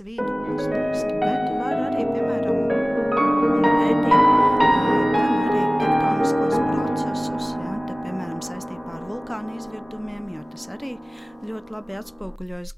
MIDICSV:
0, 0, Header, 1, 2, 480
1, 0, Start_track
1, 0, Key_signature, 5, "minor"
1, 0, Tempo, 516796
1, 198, Time_signature, 3, 2, 24, 8
1, 1162, Tempo, 482315
1, 4522, Tempo, 542986
1, 5002, Tempo, 662983
1, 5482, Tempo, 699301
1, 6922, Tempo, 666667
1, 7882, Tempo, 704225
1, 9991, End_track
2, 0, Start_track
2, 0, Title_t, "Grand piano"
2, 0, Program_c, 0, 0
2, 170, Note_on_c, 0, 71, 63
2, 190, Note_on_c, 0, 32, 41
2, 190, Note_on_c, 0, 44, 33
2, 383, Control_c, 0, 64, 127
2, 427, Note_off_c, 0, 32, 0
2, 427, Note_off_c, 0, 44, 0
2, 437, Note_on_c, 0, 51, 33
2, 441, Note_on_c, 0, 59, 29
2, 441, Note_on_c, 0, 68, 35
2, 543, Note_on_c, 0, 73, 60
2, 547, Note_off_c, 0, 71, 0
2, 660, Note_off_c, 0, 51, 0
2, 662, Note_off_c, 0, 59, 0
2, 662, Note_off_c, 0, 68, 0
2, 664, Note_on_c, 0, 75, 66
2, 676, Note_off_c, 0, 73, 0
2, 681, Note_on_c, 0, 32, 36
2, 683, Note_on_c, 0, 44, 37
2, 698, Control_c, 0, 64, 0
2, 919, Note_off_c, 0, 32, 0
2, 920, Note_off_c, 0, 44, 0
2, 923, Note_on_c, 0, 51, 31
2, 930, Note_on_c, 0, 59, 32
2, 933, Note_on_c, 0, 68, 36
2, 1130, Note_on_c, 0, 78, 72
2, 1136, Note_off_c, 0, 51, 0
2, 1140, Note_off_c, 0, 59, 0
2, 1141, Note_off_c, 0, 68, 0
2, 1147, Note_on_c, 0, 32, 42
2, 1148, Note_on_c, 0, 44, 41
2, 1152, Note_off_c, 0, 75, 0
2, 1389, Note_off_c, 0, 32, 0
2, 1389, Note_off_c, 0, 44, 0
2, 1402, Note_on_c, 0, 51, 35
2, 1403, Note_on_c, 0, 59, 32
2, 1409, Note_on_c, 0, 68, 35
2, 1614, Note_off_c, 0, 51, 0
2, 1615, Note_off_c, 0, 59, 0
2, 1618, Note_off_c, 0, 68, 0
2, 1620, Note_on_c, 0, 76, 65
2, 1621, Note_off_c, 0, 78, 0
2, 1644, Note_on_c, 0, 44, 41
2, 1645, Note_on_c, 0, 32, 44
2, 1794, Control_c, 0, 64, 127
2, 1872, Note_off_c, 0, 32, 0
2, 1872, Note_off_c, 0, 44, 0
2, 1877, Note_on_c, 0, 49, 37
2, 1886, Note_on_c, 0, 58, 35
2, 1892, Note_on_c, 0, 70, 39
2, 2103, Note_off_c, 0, 49, 0
2, 2103, Note_on_c, 0, 75, 62
2, 2108, Note_off_c, 0, 58, 0
2, 2111, Note_off_c, 0, 70, 0
2, 2118, Note_off_c, 0, 76, 0
2, 2123, Note_on_c, 0, 44, 41
2, 2125, Note_on_c, 0, 32, 41
2, 2372, Note_off_c, 0, 44, 0
2, 2373, Note_off_c, 0, 32, 0
2, 2380, Note_on_c, 0, 49, 37
2, 2381, Note_on_c, 0, 70, 43
2, 2384, Note_on_c, 0, 58, 38
2, 2600, Note_off_c, 0, 49, 0
2, 2601, Note_off_c, 0, 70, 0
2, 2601, Note_on_c, 0, 73, 76
2, 2603, Note_off_c, 0, 58, 0
2, 2614, Note_off_c, 0, 75, 0
2, 2619, Note_on_c, 0, 32, 49
2, 2620, Note_on_c, 0, 44, 46
2, 2638, Control_c, 0, 64, 0
2, 2850, Note_off_c, 0, 32, 0
2, 2850, Note_off_c, 0, 44, 0
2, 2859, Note_on_c, 0, 49, 42
2, 2863, Note_on_c, 0, 58, 43
2, 2864, Note_on_c, 0, 70, 44
2, 3011, Note_off_c, 0, 73, 0
2, 3018, Note_on_c, 0, 87, 71
2, 3062, Note_off_c, 0, 49, 0
2, 3064, Note_off_c, 0, 58, 0
2, 3065, Note_off_c, 0, 70, 0
2, 3071, Note_on_c, 0, 85, 100
2, 3083, Note_off_c, 0, 87, 0
2, 3088, Note_on_c, 0, 31, 58
2, 3088, Note_on_c, 0, 43, 53
2, 3251, Control_c, 0, 64, 127
2, 3307, Note_off_c, 0, 31, 0
2, 3307, Note_off_c, 0, 43, 0
2, 3318, Note_on_c, 0, 51, 46
2, 3321, Note_on_c, 0, 58, 42
2, 3327, Note_on_c, 0, 70, 48
2, 3531, Note_off_c, 0, 51, 0
2, 3532, Note_off_c, 0, 58, 0
2, 3535, Note_off_c, 0, 70, 0
2, 3536, Note_on_c, 0, 82, 92
2, 3544, Note_off_c, 0, 85, 0
2, 3551, Note_on_c, 0, 43, 57
2, 3554, Note_on_c, 0, 31, 46
2, 3786, Note_off_c, 0, 43, 0
2, 3787, Note_off_c, 0, 31, 0
2, 3791, Note_on_c, 0, 51, 46
2, 3798, Note_on_c, 0, 58, 48
2, 3804, Note_on_c, 0, 70, 50
2, 4008, Note_on_c, 0, 83, 112
2, 4010, Note_off_c, 0, 51, 0
2, 4014, Note_off_c, 0, 58, 0
2, 4017, Note_off_c, 0, 70, 0
2, 4028, Note_off_c, 0, 82, 0
2, 4029, Note_on_c, 0, 32, 70
2, 4031, Note_on_c, 0, 44, 63
2, 4042, Control_c, 0, 64, 0
2, 4211, Control_c, 0, 64, 127
2, 4269, Note_off_c, 0, 32, 0
2, 4270, Note_off_c, 0, 44, 0
2, 4273, Note_on_c, 0, 51, 48
2, 4278, Note_on_c, 0, 59, 50
2, 4280, Note_on_c, 0, 68, 54
2, 4494, Note_off_c, 0, 51, 0
2, 4497, Note_off_c, 0, 59, 0
2, 4498, Note_off_c, 0, 68, 0
2, 4498, Note_on_c, 0, 82, 107
2, 4508, Note_off_c, 0, 83, 0
2, 4514, Note_on_c, 0, 39, 62
2, 4516, Note_on_c, 0, 27, 63
2, 4532, Control_c, 0, 64, 0
2, 4715, Control_c, 0, 64, 127
2, 4736, Note_off_c, 0, 39, 0
2, 4737, Note_off_c, 0, 27, 0
2, 4739, Note_on_c, 0, 51, 56
2, 4748, Note_on_c, 0, 59, 52
2, 4748, Note_on_c, 0, 68, 52
2, 4972, Note_off_c, 0, 51, 0
2, 4975, Note_on_c, 0, 80, 97
2, 4977, Note_off_c, 0, 59, 0
2, 4977, Note_off_c, 0, 68, 0
2, 4990, Note_on_c, 0, 27, 53
2, 4991, Note_off_c, 0, 82, 0
2, 4991, Note_on_c, 0, 39, 57
2, 5223, Note_off_c, 0, 27, 0
2, 5224, Note_off_c, 0, 39, 0
2, 5227, Note_on_c, 0, 51, 48
2, 5230, Note_on_c, 0, 59, 47
2, 5230, Note_on_c, 0, 68, 58
2, 5453, Note_off_c, 0, 51, 0
2, 5454, Note_off_c, 0, 59, 0
2, 5454, Note_off_c, 0, 68, 0
2, 5456, Note_on_c, 0, 79, 95
2, 5471, Note_off_c, 0, 80, 0
2, 5473, Note_on_c, 0, 27, 59
2, 5474, Note_on_c, 0, 39, 67
2, 5489, Control_c, 0, 64, 0
2, 5658, Control_c, 0, 64, 127
2, 5722, Note_off_c, 0, 27, 0
2, 5722, Note_off_c, 0, 39, 0
2, 5727, Note_on_c, 0, 51, 44
2, 5729, Note_on_c, 0, 61, 44
2, 5730, Note_on_c, 0, 70, 53
2, 5947, Note_off_c, 0, 51, 0
2, 5948, Note_off_c, 0, 61, 0
2, 5949, Note_off_c, 0, 70, 0
2, 5953, Note_on_c, 0, 32, 58
2, 5954, Note_on_c, 0, 80, 66
2, 5956, Note_on_c, 0, 39, 49
2, 5956, Note_on_c, 0, 56, 47
2, 5959, Note_on_c, 0, 59, 47
2, 5959, Note_on_c, 0, 63, 44
2, 5963, Note_off_c, 0, 79, 0
2, 5963, Note_on_c, 0, 68, 46
2, 5986, Control_c, 0, 64, 0
2, 6158, Control_c, 0, 64, 127
2, 8907, Note_off_c, 0, 32, 0
2, 8908, Note_off_c, 0, 80, 0
2, 8909, Note_off_c, 0, 39, 0
2, 8910, Note_off_c, 0, 56, 0
2, 8912, Note_off_c, 0, 63, 0
2, 8913, Note_off_c, 0, 59, 0
2, 8917, Note_off_c, 0, 68, 0
2, 9991, End_track
0, 0, End_of_file